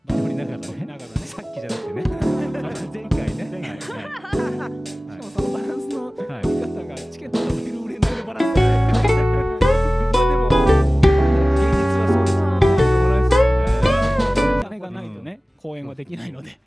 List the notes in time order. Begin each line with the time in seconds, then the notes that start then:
0.09 A2 E3 G#3 B3 C#4, kick, open hi-hat
0.63 closed hi-hat
0.99 open hi-hat
1.16 kick, open hi-hat
1.43 E5
1.56 C#5
1.69 A4, snare, closed hi-hat
1.83 G#4
1.96 F#4
2.05 kick
2.10 E4
2.22 D2 D3 F#3 C4 E4, kick, open hi-hat
2.75 closed hi-hat
3.11 D3 E3 A3 D4, kick, open hi-hat
3.27 kick, open hi-hat
3.81 closed hi-hat
4.33 G2 D3 A3 B3 F#4, kick, open hi-hat
4.85 closed hi-hat
5.22 open hi-hat
5.38 G3 B3 C#4 G4, kick, open hi-hat
5.66 G4
5.90 A4, closed hi-hat
6.18 B4
6.43 E2 E3 G#3 D4 F#4, kick, open hi-hat
6.96 closed hi-hat
7.32 G#3 B3 E4 G#4, snare, open hi-hat
7.49 kick, open hi-hat
8.02 kick, closed hi-hat, crash
8.39 C#4 E4, open hi-hat
8.55 A1 C#4 F#4, kick, open hi-hat
8.92 snare
9.03 E4 G#4
9.07 F#4 A4, closed hi-hat
9.45 muted upright bass stroke
9.61 E1 A4 C#5, kick, open hi-hat
10.13 F#4 B4, closed hi-hat
10.50 E3 B3 C#4 G4 G#4 B4, kick, open hi-hat
10.66 C#2 G4 A4, kick, open hi-hat
11.03 C#4 G4, kick, ride
11.18 E3 B3 C#4 G4
11.56 open hi-hat
11.73 F#2, kick, open hi-hat
12.07 F#3 A#3 E4 G4
12.26 closed hi-hat
12.61 E4 G4, kick, open hi-hat
12.77 B1 F#4 A4, kick, open hi-hat
13.30 A4 C#5, closed hi-hat
13.67 A1, open hi-hat
13.82 F#1 C#5 E5, kick, open hi-hat
14.01 snare
14.18 snare
14.35 D3 B3 C#4 A4 B4 D5, closed hi-hat